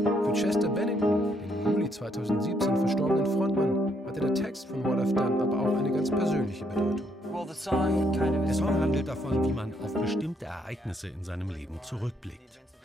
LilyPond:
\new Staff \with { instrumentName = "Tine electric piano" } { \time 4/4 \key c \phrygian \tempo 4 = 94 <aes bes ees' aes'>8. <aes bes ees' aes'>8. <aes bes ees' aes'>8 r8 <aes bes ees' aes'>16 r8. <aes bes ees' aes'>8 | <g c' e' g'>8. <g c' e' g'>8. <g c' e' g'>8 r8 <g c' e' g'>16 r8. <g c' e' g'>8 | <aes c' f' g'>8. <aes c' f' g'>8. <aes c' f' g'>8 r8 <aes c' f' g'>16 r4 r16 | <ees, g c' ees' g'>8. <ees, g c' ees' g'>8. <ees, g c' ees' g'>8 r8 <ees, g c' ees' g'>16 r8. <aes bes ees' aes'>8 | }